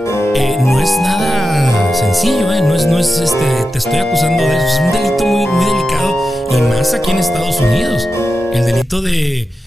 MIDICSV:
0, 0, Header, 1, 4, 480
1, 0, Start_track
1, 0, Key_signature, -4, "minor"
1, 0, Tempo, 532860
1, 112, Time_signature, 3, 2, 24, 8
1, 2992, Key_signature, -5, "minor"
1, 5872, Tempo, 550964
1, 7875, End_track
2, 0, Start_track
2, 0, Title_t, "Recorder"
2, 0, Program_c, 0, 74
2, 0, Note_on_c, 0, 70, 85
2, 113, Note_on_c, 0, 72, 96
2, 126, Note_off_c, 0, 70, 0
2, 356, Note_on_c, 0, 78, 83
2, 370, Note_off_c, 0, 72, 0
2, 391, Note_on_c, 0, 77, 90
2, 400, Note_off_c, 0, 78, 0
2, 585, Note_off_c, 0, 77, 0
2, 590, Note_on_c, 0, 80, 100
2, 658, Note_on_c, 0, 82, 81
2, 672, Note_off_c, 0, 80, 0
2, 716, Note_on_c, 0, 80, 107
2, 729, Note_off_c, 0, 82, 0
2, 1066, Note_on_c, 0, 79, 109
2, 1080, Note_off_c, 0, 80, 0
2, 1543, Note_off_c, 0, 79, 0
2, 1549, Note_on_c, 0, 77, 109
2, 2020, Note_off_c, 0, 77, 0
2, 2027, Note_on_c, 0, 73, 113
2, 2508, Note_on_c, 0, 72, 96
2, 2522, Note_off_c, 0, 73, 0
2, 2752, Note_on_c, 0, 70, 97
2, 2766, Note_off_c, 0, 72, 0
2, 2979, Note_off_c, 0, 70, 0
2, 2984, Note_on_c, 0, 69, 105
2, 3293, Note_off_c, 0, 69, 0
2, 3469, Note_on_c, 0, 77, 115
2, 3952, Note_on_c, 0, 75, 113
2, 3965, Note_off_c, 0, 77, 0
2, 4433, Note_on_c, 0, 77, 104
2, 4447, Note_off_c, 0, 75, 0
2, 4673, Note_off_c, 0, 77, 0
2, 4677, Note_on_c, 0, 80, 102
2, 4914, Note_on_c, 0, 84, 113
2, 4928, Note_off_c, 0, 80, 0
2, 5392, Note_on_c, 0, 82, 97
2, 5406, Note_off_c, 0, 84, 0
2, 5656, Note_off_c, 0, 82, 0
2, 5872, Note_on_c, 0, 72, 98
2, 5924, Note_off_c, 0, 72, 0
2, 5935, Note_on_c, 0, 70, 88
2, 5995, Note_on_c, 0, 72, 98
2, 6009, Note_off_c, 0, 70, 0
2, 6336, Note_off_c, 0, 72, 0
2, 6342, Note_on_c, 0, 77, 89
2, 6810, Note_off_c, 0, 77, 0
2, 6822, Note_on_c, 0, 75, 96
2, 7308, Note_on_c, 0, 73, 91
2, 7321, Note_off_c, 0, 75, 0
2, 7875, Note_off_c, 0, 73, 0
2, 7875, End_track
3, 0, Start_track
3, 0, Title_t, "Harpsichord"
3, 0, Program_c, 1, 6
3, 53, Note_on_c, 1, 56, 61
3, 69, Note_on_c, 1, 60, 54
3, 81, Note_on_c, 1, 65, 52
3, 109, Note_on_c, 1, 44, 57
3, 546, Note_off_c, 1, 56, 0
3, 553, Note_off_c, 1, 44, 0
3, 554, Note_off_c, 1, 60, 0
3, 589, Note_on_c, 1, 43, 62
3, 1036, Note_off_c, 1, 43, 0
3, 1070, Note_on_c, 1, 39, 62
3, 1504, Note_off_c, 1, 65, 0
3, 1509, Note_on_c, 1, 56, 60
3, 1518, Note_off_c, 1, 39, 0
3, 1523, Note_on_c, 1, 60, 57
3, 1536, Note_on_c, 1, 65, 58
3, 1548, Note_on_c, 1, 41, 60
3, 1993, Note_off_c, 1, 41, 0
3, 2028, Note_on_c, 1, 44, 67
3, 2460, Note_off_c, 1, 56, 0
3, 2467, Note_off_c, 1, 60, 0
3, 2474, Note_off_c, 1, 44, 0
3, 2510, Note_on_c, 1, 46, 64
3, 2946, Note_off_c, 1, 65, 0
3, 2951, Note_on_c, 1, 60, 57
3, 2954, Note_off_c, 1, 46, 0
3, 2965, Note_on_c, 1, 63, 62
3, 2980, Note_on_c, 1, 65, 61
3, 2992, Note_on_c, 1, 48, 70
3, 3272, Note_off_c, 1, 48, 0
3, 3467, Note_on_c, 1, 46, 70
3, 3915, Note_off_c, 1, 46, 0
3, 3948, Note_on_c, 1, 48, 62
3, 4378, Note_off_c, 1, 60, 0
3, 4385, Note_off_c, 1, 63, 0
3, 4392, Note_off_c, 1, 65, 0
3, 4394, Note_on_c, 1, 58, 59
3, 4395, Note_off_c, 1, 48, 0
3, 4410, Note_on_c, 1, 61, 62
3, 4422, Note_on_c, 1, 65, 61
3, 4436, Note_on_c, 1, 49, 67
3, 4878, Note_off_c, 1, 49, 0
3, 4909, Note_on_c, 1, 48, 66
3, 5354, Note_off_c, 1, 48, 0
3, 5386, Note_on_c, 1, 49, 67
3, 5818, Note_off_c, 1, 58, 0
3, 5826, Note_off_c, 1, 61, 0
3, 5832, Note_off_c, 1, 65, 0
3, 5835, Note_off_c, 1, 49, 0
3, 5845, Note_on_c, 1, 60, 56
3, 5858, Note_on_c, 1, 66, 60
3, 5872, Note_on_c, 1, 51, 65
3, 6307, Note_off_c, 1, 51, 0
3, 6313, Note_on_c, 1, 58, 53
3, 6315, Note_off_c, 1, 60, 0
3, 6321, Note_off_c, 1, 66, 0
3, 6326, Note_on_c, 1, 61, 55
3, 6337, Note_on_c, 1, 65, 57
3, 6353, Note_on_c, 1, 41, 61
3, 6788, Note_on_c, 1, 57, 51
3, 6791, Note_off_c, 1, 41, 0
3, 6791, Note_off_c, 1, 58, 0
3, 6798, Note_off_c, 1, 61, 0
3, 6803, Note_off_c, 1, 65, 0
3, 6803, Note_on_c, 1, 60, 50
3, 6814, Note_on_c, 1, 65, 51
3, 6826, Note_on_c, 1, 41, 56
3, 7272, Note_on_c, 1, 58, 48
3, 7273, Note_off_c, 1, 41, 0
3, 7274, Note_off_c, 1, 57, 0
3, 7281, Note_off_c, 1, 60, 0
3, 7285, Note_on_c, 1, 61, 52
3, 7287, Note_off_c, 1, 65, 0
3, 7298, Note_on_c, 1, 65, 49
3, 7308, Note_on_c, 1, 46, 55
3, 7759, Note_off_c, 1, 46, 0
3, 7799, Note_on_c, 1, 48, 55
3, 7875, Note_off_c, 1, 48, 0
3, 7875, Note_off_c, 1, 58, 0
3, 7875, Note_off_c, 1, 61, 0
3, 7875, Note_off_c, 1, 65, 0
3, 7875, End_track
4, 0, Start_track
4, 0, Title_t, "Bassoon"
4, 0, Program_c, 2, 70
4, 0, Note_on_c, 2, 46, 64
4, 102, Note_off_c, 2, 46, 0
4, 108, Note_on_c, 2, 44, 80
4, 588, Note_on_c, 2, 43, 77
4, 601, Note_off_c, 2, 44, 0
4, 1072, Note_on_c, 2, 39, 70
4, 1085, Note_off_c, 2, 43, 0
4, 1550, Note_off_c, 2, 39, 0
4, 1555, Note_on_c, 2, 41, 87
4, 2030, Note_on_c, 2, 44, 79
4, 2043, Note_off_c, 2, 41, 0
4, 2508, Note_off_c, 2, 44, 0
4, 2513, Note_on_c, 2, 46, 78
4, 2984, Note_on_c, 2, 48, 91
4, 2997, Note_off_c, 2, 46, 0
4, 3299, Note_off_c, 2, 48, 0
4, 3466, Note_on_c, 2, 46, 80
4, 3916, Note_off_c, 2, 46, 0
4, 3955, Note_on_c, 2, 48, 76
4, 4425, Note_off_c, 2, 48, 0
4, 4429, Note_on_c, 2, 49, 86
4, 4901, Note_off_c, 2, 49, 0
4, 4912, Note_on_c, 2, 48, 80
4, 5382, Note_off_c, 2, 48, 0
4, 5389, Note_on_c, 2, 49, 79
4, 5863, Note_off_c, 2, 49, 0
4, 5873, Note_on_c, 2, 51, 83
4, 6333, Note_off_c, 2, 51, 0
4, 6342, Note_on_c, 2, 41, 71
4, 6811, Note_off_c, 2, 41, 0
4, 6822, Note_on_c, 2, 41, 66
4, 7296, Note_off_c, 2, 41, 0
4, 7306, Note_on_c, 2, 46, 73
4, 7783, Note_off_c, 2, 46, 0
4, 7793, Note_on_c, 2, 48, 62
4, 7875, Note_off_c, 2, 48, 0
4, 7875, End_track
0, 0, End_of_file